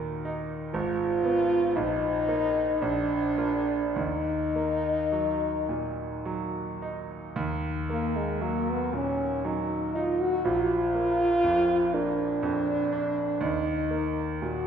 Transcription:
Already playing: grand piano D#2 A#2 D#3 A#3, french horn F#4
0.25 grand piano D#4
0.74 grand piano G#1, french horn F4
1.24 grand piano B3
1.76 grand piano A#1, french horn D#4
2.28 grand piano A#3 D#4
2.81 grand piano A#1, french horn D4
3.37 grand piano A#3 F4
3.96 grand piano D#2, french horn D#4
4.55 grand piano A#3
5.12 grand piano F#3
5.69 grand piano A#2
6.25 grand piano F#3
6.82 grand piano D#4
7.36 grand piano D#2
7.89 grand piano A#3, french horn A#3
8.16 french horn G#3
8.41 grand piano F#3, french horn A#3
8.70 french horn B3
8.93 grand piano A#2, french horn C#4
9.44 grand piano F#3, french horn D#4
9.95 grand piano D#4, french horn F4
10.20 french horn F#4
10.45 grand piano A#1, french horn F4
10.95 grand piano A#3
11.44 grand piano F2
11.93 grand piano A#3, french horn D4
12.43 grand piano F2
12.92 grand piano D4
13.41 grand piano D#2, french horn D#4
13.90 grand piano A#3
14.42 grand piano A#2, french horn F#4

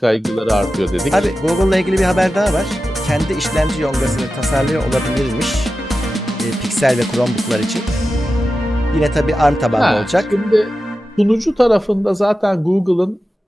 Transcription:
0.25 analog synth pad C3 C4 D4, synth arpeggio sound A#3, analog synth lead C5, synth texture C6, kick, snare, riser, cabasa
0.38 synth arpeggio sound F4
0.50 analog synth bass A#1, supersaw synth A#2 A3 D4 C5, synth arpeggio sound A#3, open hi-hat, cabasa
0.62 synth arpeggio sound D4, high conga, cabasa
0.74 synth arpeggio sound A#3, kick, snare, cabasa
0.87 analog synth bass A#1, synth arpeggio sound A#3, cabasa
0.99 supersaw synth A#2 A#3 D4 A#4, synth arpeggio sound A#3, analog synth lead A#4, open hi-hat, cabasa
1.11 synth arpeggio sound A#3, cabasa
1.23 analog synth bass A#1, synth arpeggio sound D4, kick, snare, high conga, cabasa
1.36 synth arpeggio sound A3, cabasa
1.48 supersaw synth A#2 A3 D4 C5, synth arpeggio sound A#3, open hi-hat, cabasa
1.61 analog synth bass A#1, synth arpeggio sound D4, cabasa
1.73 synth arpeggio sound A#3, analog synth lead A4, kick, snare, cabasa
1.85 synth arpeggio sound A#3, high conga
1.97 analog synth bass A#1, supersaw synth A#2 A3 D4 C5, synth arpeggio sound A#3, open hi-hat, cabasa
2.10 synth arpeggio sound A#3, cabasa
2.22 synth arpeggio sound A#3, analog synth lead A#4, kick, snare, cabasa
2.34 synth arpeggio sound F4
2.46 analog synth bass A#1, supersaw synth A#2 A3 D4 C5, synth arpeggio sound A#3, open hi-hat, cabasa
2.59 synth arpeggio sound D4, high conga, cabasa
2.71 synth arpeggio sound A#3, analog synth lead D5, kick, snare, cabasa
2.83 analog synth bass A#1, synth arpeggio sound A#3, cabasa
2.95 supersaw synth A#2 D4 A4 A#4, synth arpeggio sound A#3, open hi-hat, cabasa
3.08 synth arpeggio sound A#3, mid tom, cabasa
3.20 analog synth bass A#1, synth arpeggio sound D4, analog synth lead C5, kick, snare, high conga, cabasa
3.33 synth arpeggio sound A3, cabasa
3.45 supersaw synth A#2 A3 D4 C5, synth arpeggio sound A#3, open hi-hat, cabasa
3.57 analog synth bass A#1, synth arpeggio sound D4, cabasa
3.69 synth arpeggio sound A#3, kick, snare, cabasa
3.82 synth arpeggio sound A#3, high conga
3.94 analog synth bass A#1, supersaw synth A#2 C4 D#4 D5, synth arpeggio sound A#3, open hi-hat, cabasa
4.06 synth arpeggio sound A#3, mid tom, cabasa
4.18 analog synth pad G3 C4 D#4, synth arpeggio sound A#3, analog synth lead D#5, kick, snare, cabasa
4.31 synth arpeggio sound F4
4.43 analog synth bass A#1, supersaw synth A#2 C4 D#4 D#5, synth arpeggio sound A#3, snare, open hi-hat, cabasa
4.56 synth arpeggio sound D#4, high conga, cabasa
4.68 synth arpeggio sound A#3, kick, snare, cabasa
4.80 analog synth bass A#1, synth arpeggio sound A#3, cabasa
4.92 supersaw synth A#2 C4 D#4 C5, synth arpeggio sound A#3, analog synth lead D5, snare, open hi-hat, cabasa
5.05 synth arpeggio sound A#3, cabasa
5.17 analog synth bass A#1, synth arpeggio sound D4, kick, snare, high conga, cabasa
5.29 synth arpeggio sound A3, cabasa
5.41 supersaw synth A#2 C4 D#4 D5, synth arpeggio sound A#3, snare, open hi-hat, cabasa
5.54 analog synth bass A#1, synth arpeggio sound D#4, cabasa
5.66 synth arpeggio sound A#3, analog synth lead C5, kick, snare, cabasa
5.79 synth arpeggio sound A#3, high conga
5.91 analog synth bass A#1, supersaw synth A#2 C4 D#4 D5, synth arpeggio sound A#3, snare, open hi-hat, cabasa
6.03 synth arpeggio sound A#3, cabasa
6.15 kick, snare, cabasa
6.28 snare
6.40 snare, open hi-hat, cabasa
6.52 snare, cabasa
6.64 kick, snare, cabasa
6.77 snare, cabasa
6.89 snare, open hi-hat, cabasa
7.02 snare, cabasa
7.14 kick, snare, cabasa
7.26 snare, cabasa
7.38 snare, open hi-hat, cabasa
7.51 snare, cabasa
7.63 kick, snare, cabasa
7.75 snare, cabasa
7.87 analog synth bass A#1, analog synth pad A#2 A#3 C4 D4, synth arpeggio sound A#3, supersaw synth A#3 D4 C5, analog synth lead A#4, kick, crash, impact

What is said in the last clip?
kaygıları artıyor dedik. Abi Google'la ilgili bir haber daha var. Kendi işlemci yongasını tasarlıyor olabilirmiş. E, Pixel ve Chromebook'lar için. Yine tabii ARM tabanlı ha, olacak. Şimdi sunucu tarafında zaten Google'ın